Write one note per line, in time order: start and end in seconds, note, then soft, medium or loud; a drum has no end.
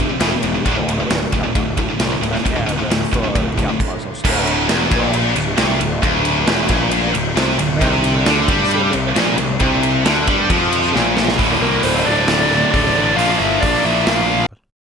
0.10 0.21 F2 medium
0.10 0.21 C3 medium
0.20 0.35 E1 medium
0.20 0.31 E2 medium
0.20 0.31 B2 medium
0.20 0.31 E3 medium
0.20 snare loud
0.20 ride medium
0.34 0.43 E2 medium
0.34 0.43 B2 medium
0.43 0.58 E1 medium
0.43 0.54 E2 medium
0.43 0.53 B2 medium
0.43 ride medium
0.54 0.65 E2 medium
0.54 0.65 B2 medium
0.65 0.81 D1 loud
0.65 0.75 D2 medium
0.65 0.76 A2 loud
0.65 0.76 D3 loud
0.65 kick loud
0.65 ride medium
0.77 0.87 D2 medium
0.77 0.87 A2 medium
0.88 1.03 D1 medium
0.88 0.99 D2 medium
0.88 0.99 A2 medium
0.88 ride medium
1.00 1.09 D2 medium
1.00 1.09 A2 medium
1.10 1.25 D1 medium
1.10 1.31 D2 medium
1.10 1.31 A2 medium
1.10 snare loud
1.10 ride medium
1.32 1.48 D1 medium
1.32 1.42 D2 medium
1.32 1.42 A2 medium
1.32 kick medium
1.32 ride medium
1.43 1.54 D2 medium
1.43 1.54 A2 medium
1.55 1.85 D1 medium
1.55 1.76 D2 medium
1.55 1.76 A2 medium
1.55 kick loud
1.55 ride medium
1.77 1.87 D2 medium
1.77 1.87 A2 medium
1.77 kick medium
1.77 ride medium
1.88 1.98 D2 medium
1.88 1.98 A2 medium
1.99 2.15 C2 medium
1.99 2.09 D2 medium
1.99 2.09 A2 medium
1.99 snare loud
1.99 ride medium
2.10 2.20 D2 medium
2.10 2.20 A2 medium
2.21 2.37 D1 medium
2.21 2.32 D2 medium
2.21 2.32 A2 medium
2.21 ride medium
2.33 2.43 D2 medium
2.33 2.44 A2 medium
2.33 snare soft
2.45 2.61 D1 medium
2.45 2.55 D2 medium
2.45 2.55 A2 medium
2.45 kick medium
2.45 ride medium
2.56 2.65 D2 medium
2.56 2.65 A2 medium
2.66 2.82 D1 medium
2.66 2.77 D2 medium
2.66 2.77 A2 medium
2.66 ride medium
2.78 2.89 D2 medium
2.78 2.90 A2 medium
2.89 3.04 D1 medium
2.89 3.10 D2 medium
2.89 3.11 A2 medium
2.89 snare loud
2.89 ride medium
3.12 3.27 D1 medium
3.12 3.23 D2 medium
3.12 3.22 A2 medium
3.12 kick medium
3.12 ride medium
3.23 3.34 D2 medium
3.23 3.35 A2 medium
3.35 3.65 D1 medium
3.35 3.55 D2 medium
3.35 3.55 A2 medium
3.35 kick loud
3.35 ride medium
3.57 3.68 D2 medium
3.57 3.67 A2 medium
3.57 kick medium
3.57 ride medium
3.68 3.80 D2 medium
3.68 3.80 A2 medium
3.80 kick loud
3.80 crash medium
4.24 4.66 D1 medium
4.24 4.68 D2 loud
4.24 kick loud
4.24 crash loud
4.47 ride medium
4.69 4.90 E1 loud
4.69 4.91 E2 loud
4.69 snare loud
4.69 ride loud
4.91 5.33 A#1 medium
4.91 5.35 A#2 loud
4.91 kick loud
4.91 ride medium
5.13 ride loud
5.36 5.57 D1 medium
5.36 5.54 D2 medium
5.36 ride medium
5.57 5.79 C2 medium
5.57 5.79 C3 loud
5.57 snare loud
5.57 ride loud
5.80 6.02 D1 medium
5.80 5.98 D2 medium
5.80 ride medium
6.02 6.45 D1 medium
6.02 6.46 D2 loud
6.02 kick loud
6.02 ride medium
6.25 ride medium
6.47 6.69 E1 loud
6.47 6.69 E2 loud
6.47 snare loud
6.47 ride loud
6.69 7.11 A#1 loud
6.69 7.13 A#2 loud
6.69 kick loud
6.69 ride medium
6.91 ride loud
7.14 7.35 D1 medium
7.14 7.32 D2 medium
7.14 ride medium
7.36 7.57 C2 medium
7.36 7.58 C3 loud
7.36 snare loud
7.36 ride loud
7.58 7.79 D1 medium
7.58 7.77 D2 medium
7.58 ride medium
7.81 8.23 C2 loud
7.81 8.25 C3 loud
7.81 kick loud
7.81 ride loud
8.04 ride medium
8.26 8.47 D2 loud
8.26 8.48 D3 medium
8.26 snare loud
8.26 ride loud
8.48 8.90 G2 medium
8.48 8.92 G3 loud
8.48 kick loud
8.48 ride medium
8.71 ride medium
8.93 9.15 C2 medium
8.93 9.11 C3 medium
8.93 ride medium
9.14 9.36 A#1 loud
9.14 9.37 A#2 loud
9.14 snare loud
9.14 ride loud
9.38 9.59 C2 medium
9.38 9.56 C3 medium
9.38 ride medium
9.60 10.02 C2 loud
9.60 10.04 C3 loud
9.60 kick loud
9.60 ride medium
9.83 ride medium
10.05 10.26 D2 loud
10.05 10.26 D3 loud
10.05 snare loud
10.05 ride loud
10.27 10.48 G2 medium
10.27 10.49 G3 loud
10.27 kick loud
10.27 ride medium
10.49 10.91 F2 medium
10.49 10.93 F3 loud
10.49 kick loud
10.49 ride loud
10.72 ride medium
10.94 11.36 A#1 medium
10.94 11.38 A#2 loud
10.94 snare medium
11.17 snare loud
11.28 snare medium
11.38 11.57 D1 loud
11.38 12.94 D2 medium
11.38 12.94 A2 loud
11.38 12.94 D3 loud
11.38 kick loud
11.38 open hi-hat medium
11.61 11.79 C2 loud
11.61 11.82 A#3 medium
11.61 11.82 A#4 medium
11.83 12.02 D1 medium
11.83 12.05 C4 medium
11.83 12.06 C5 medium
11.83 open hi-hat medium
12.05 12.24 D1 medium
12.05 13.17 D2 medium
12.05 13.17 A2 medium
12.05 13.16 D3 medium
12.05 12.68 D4 medium
12.05 12.69 D5 loud
12.28 12.64 D1 medium
12.28 snare loud
12.28 open hi-hat medium
12.51 snare soft
12.70 13.13 D4 medium
12.70 13.14 D5 loud
12.74 12.91 D1 medium
12.74 kick medium
12.74 open hi-hat medium
12.95 13.13 A1 medium
12.95 13.17 D2 medium
12.95 13.17 A2 medium
12.95 13.17 D3 medium
13.14 13.35 A#1 loud
13.14 14.47 A#2 medium
13.14 13.36 F4 medium
13.14 13.38 F5 loud
13.14 open hi-hat soft
13.19 14.47 F3 loud
13.19 14.47 A#3 loud
13.37 13.58 G1 loud
13.37 13.59 E4 loud
13.37 13.60 E5 medium
13.59 13.81 A#1 loud
13.59 13.82 D4 medium
13.59 13.85 D5 loud
13.59 kick medium
13.59 open hi-hat medium
13.82 14.03 A#1 medium
13.82 14.47 A#3 medium
13.82 14.04 E4 medium
13.82 14.06 E5 medium
13.86 14.47 A#2 medium
13.86 14.47 F3 medium
14.06 14.43 A#1 medium
14.06 14.47 F4 medium
14.06 14.47 F5 medium
14.06 snare loud
14.06 open hi-hat medium